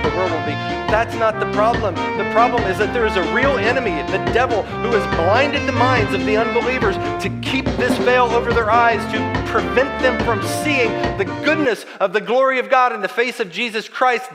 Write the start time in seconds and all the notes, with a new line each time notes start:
0.04 A#1 A3 A4, muted hollow-body jazz guitar stroke, kick, cross-stick
0.26 A1 F3 D4 F4 A4, closed hi-hat
0.46 A#1
0.69 D2 D4 F4 A#4, closed hi-hat
0.88 B1, kick, cross-stick
1.12 D4 F4 A#4, closed hi-hat
1.30 C2 G3 G4
1.53 C4 D#4 G4, closed hi-hat
1.73 G1, muted hollow-body jazz guitar stroke, kick, cross-stick
1.95 A#3 C4 D#4 G4 A#4, closed hi-hat
2.15 F1 A3 A4, muted hollow-body jazz guitar stroke
2.37 A1 A3 C4 F4 A4, closed hi-hat
2.57 C#2 F3 F4, muted hollow-body jazz guitar stroke, kick, cross-stick
2.80 G3 C4 F4 G4 A4, closed hi-hat
3.00 D2 A3 A4
3.22 A3 D4 F4 A4, closed hi-hat
3.43 A1 G3 G4, kick, cross-stick
3.65 F3 D4 F4 A4, closed hi-hat
3.85 A#1
4.07 C2 D4 F4 A#4, closed hi-hat
4.27 D2, kick, cross-stick
4.49 D4 F4 A#4, closed hi-hat
4.69 C2 G3 G4
4.91 D#4 G4 C5, closed hi-hat
5.11 G1, muted hollow-body jazz guitar stroke, kick, cross-stick
5.34 A#3 D#4 G4 A#4 C5, closed hi-hat
5.54 F1 C4 C5, muted hollow-body jazz guitar stroke
5.76 A1 C4 D4 F4 A4 D5, closed hi-hat
5.96 C#2 C4 C5, muted hollow-body jazz guitar stroke, kick, cross-stick
6.19 C4 F4 A4, closed hi-hat
6.38 D2 A3 A4
6.61 G3 D4 F4 G4 A4, closed hi-hat
6.81 A1 F3 F4, muted hollow-body jazz guitar stroke, kick, cross-stick
7.04 D4 F4 A4, closed hi-hat
7.24 A#1
7.46 C2 D4 F4 A#4, closed hi-hat
7.66 B1, kick, snare
7.78 snare
7.89 D4 F4 A#4, snare
7.99 snare
8.07 C2 G3 G4, hi-hat pedal
8.30 C4 D#4 G4 C5, closed hi-hat
8.49 D#2, muted hollow-body jazz guitar stroke, kick, cross-stick
8.72 A#3 C4 D#4 G4 A#4 C5, closed hi-hat
8.91 F1 A3 A4 C5, muted hollow-body jazz guitar stroke
9.14 G1 A3 C4 F4 A4 C5, closed hi-hat
9.33 C#2 F3 F4, muted hollow-body jazz guitar stroke, kick, cross-stick
9.57 G3 C4 F4 G4 A4 C5, closed hi-hat
9.76 D2 A3 A4
9.99 A3 D4 F4 A4 D5, closed hi-hat
10.19 A1 G3 G4, muted hollow-body jazz guitar stroke, kick, cross-stick
10.42 F3 D4 F4 A4 D5, closed hi-hat
10.62 A#1 A#4 D5
10.84 C2 D4 F4 A#4 D5, closed hi-hat
11.04 B1, kick, cross-stick
11.26 D4 F4 A#4 D5, open hi-hat
11.45 C2 G3 G4, hi-hat pedal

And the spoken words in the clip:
the world would be. That's not the problem. The problem is that there is a real enemy, the devil, who has blinded the minds of the unbelievers to keep this veil over their eyes, to prevent them from seeing the goodness of the glory of God in the face of Jesus Christ.